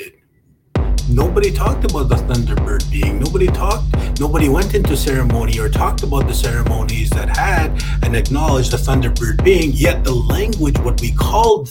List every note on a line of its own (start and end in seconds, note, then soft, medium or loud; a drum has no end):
0.75 kick loud
0.87 0.98 G1 medium
0.98 1.09 G1 medium
0.98 open hi-hat loud
1.10 1.21 G1 medium
1.21 kick loud
1.44 1.55 G1 loud
1.44 open hi-hat loud
1.55 1.66 G1 medium
1.66 kick loud
1.78 1.89 G1 medium
1.89 2.00 G1 loud
1.89 open hi-hat loud
2.01 2.12 G1 medium
2.12 kick loud
2.35 2.46 G1 loud
2.35 open hi-hat loud
2.46 2.57 G1 medium
2.57 kick loud
2.69 2.79 G1 medium
2.80 2.91 G1 medium
2.80 open hi-hat loud
2.92 3.03 G1 medium
3.03 kick loud
3.25 3.37 G1 medium
3.25 open hi-hat loud
3.37 3.48 G1 medium
3.48 kick loud
3.60 3.70 G1 medium
3.71 3.82 G1 loud
3.71 open hi-hat loud
3.83 3.93 G1 medium
3.94 kick loud
4.16 4.28 G1 loud
4.16 open hi-hat loud
4.28 4.39 G1 medium
4.39 kick loud
4.51 4.61 G1 medium
4.62 4.73 G1 medium
4.62 open hi-hat loud
4.74 4.84 G1 medium
4.85 kick loud
5.07 5.18 G1 medium
5.07 open hi-hat loud
5.19 5.30 G1 medium
5.30 kick loud
5.42 5.52 G1 medium
5.53 5.64 G1 loud
5.53 open hi-hat loud
5.64 5.75 G1 medium
5.75 kick loud
5.98 6.09 G1 loud
5.98 open hi-hat loud
6.10 6.21 G1 medium
6.21 kick loud
6.33 6.43 G1 medium
6.44 6.55 G1 loud
6.44 open hi-hat loud
6.55 6.66 G1 medium
6.66 kick loud
6.89 7.00 G1 medium
6.89 open hi-hat loud
7.01 7.12 G1 medium
7.12 kick loud
7.24 7.34 G1 medium
7.35 7.46 G1 loud
7.35 open hi-hat loud
7.46 7.57 G1 medium
7.57 kick loud
7.80 7.91 G1 loud
7.80 open hi-hat loud
7.92 8.03 G1 medium
8.03 kick loud
8.14 8.25 G1 medium
8.25 8.37 G1 loud
8.25 open hi-hat medium
8.37 8.48 G1 medium
8.48 kick loud
8.71 8.82 G1 medium
8.71 open hi-hat loud
8.83 8.93 G1 medium
8.94 kick loud
9.05 9.16 G1 medium
9.16 9.28 G1 loud
9.16 open hi-hat loud
9.28 9.39 G1 medium
9.39 kick loud
9.62 9.73 G1 loud
9.62 open hi-hat loud
9.74 9.84 G1 medium
9.85 kick loud
9.96 10.07 G1 medium
10.07 10.18 G1 medium
10.07 open hi-hat medium
10.19 10.30 G1 medium
10.30 kick loud
10.53 10.64 G1 medium
10.53 open hi-hat loud
10.65 10.75 G1 medium
10.75 kick loud
10.87 10.98 G1 medium
10.98 11.09 G1 loud
10.98 open hi-hat loud
11.10 11.21 G1 medium
11.21 kick loud
11.44 11.49 G1 loud
11.44 open hi-hat loud